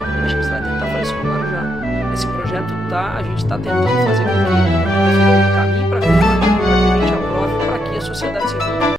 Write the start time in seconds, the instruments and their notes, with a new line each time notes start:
0.03 cello section D2, double bass section D2, viola section G3 C#4, violin section G4 B4, oboe G5
0.22 viola section A3 E4, violin section A4
0.42 viola section G3 C#4, violin section G4
0.61 cello section D2, double bass section D2, viola section A3 E4, violin section A4 B4, oboe F#5
0.81 viola section G3 C#4, violin section G4, oboe E5
1.01 viola section A3 E4, violin section A4, oboe C#5
1.21 cello section D2, double bass section D2, timpani D3, viola section A3 D4, violin section F#4 A4, oboe D5
1.42 viola section F#3 F#4, violin section A4, oboe G5
1.62 viola section A3 D4, violin section F#4, oboe F#5
1.82 double bass section B1, cello section B2, viola section B3 D4, violin section G4 B4, oboe E5
2.02 viola section G3 B3, violin section G4, oboe D5
2.23 viola section B3 D4, violin section B4
2.43 double bass section A1, timpani A2, cello section A2, viola section F#3 D4, violin section F#4 A4, oboe A4
2.64 viola section A3 F#4, violin section F#4
2.87 viola section F#3 D4, violin section A4
3.05 double bass section A1, timpani A2, cello section A2, viola section E3 C#4, violin section C#5
3.13 timpani A2
3.21 timpani A2
3.26 timpani A2, viola section A3 E4, violin section B4
3.37 timpani A2
3.45 timpani A2, viola section E3 C#4, violin section A4
3.53 timpani A2
3.66 double bass section F#2, bassoon F#3, cello section F#3, french horn section F#3, clarinet F#4, violin section F#4 F#5, oboe F#5, flute F#5
3.85 double bass section B2, bassoon B3, cello section B3, french horn section B3, clarinet B4, violin section B4 B5, oboe B5, flute B5
4.06 double bass section A2, bassoon A3, french horn section A3, cello section A3, clarinet A4, violin section A4 A5, oboe A5, flute A5
4.26 double bass section G2, bassoon G3, cello section G3, french horn section G3, violin section G4 G5, clarinet G4, viola section E5, oboe G5, flute G5
4.44 double bass section F#2, bassoon F#3, french horn section F#3, cello section F#3, violin section F#4 F#5, clarinet F#4, oboe F#5, flute F#5
4.65 double bass section E2, bassoon E3, cello section E3, french horn section E3, violin section E4 E5, clarinet E4, oboe E5, flute E5
4.85 double bass section G2, bassoon G3, cello section G3, french horn section G3, violin section G4 G5, clarinet G4, viola section D5, oboe G5, flute G5
5.06 viola section C#5
5.26 viola section B4
5.45 viola section G4
6.02 double bass section B1, cello section E3, bassoon G#3, clarinet E4, viola section G#4, oboe D5, violin section E5, flute E5
6.21 cello section A3, clarinet A4, flute A5, violin section A5
6.40 cello section G#3, french horn section G#3 D4, violin section D4 G#4 G#5, clarinet G#4, flute G#5
6.59 double bass section B1, cello section F#3, clarinet F#4, viola section G#4, flute F#5, violin section F#5
6.99 cello section E3, french horn section G#3 D4, violin section D4 G#4 E5, clarinet E4, flute E5
7.18 double bass section A1, cello section D3, bassoon E3, clarinet D4, viola section A4, flute D5, violin section D5
7.59 french horn section E3 D4, violin section D4 E4
7.80 double bass section A1, oboe C#5
8.01 oboe F#5
8.22 french horn section E3 C#4, violin section C#4 E4, oboe E5
8.41 double bass section G#1, bassoon E3, cello section B3, clarinet B4, oboe D5, flute B5, violin section B5
8.60 cello section E4, clarinet E5, flute E6, violin section E6
8.80 french horn section E3 D4, cello section D4, violin section D4 E4 D6, clarinet D5, flute D6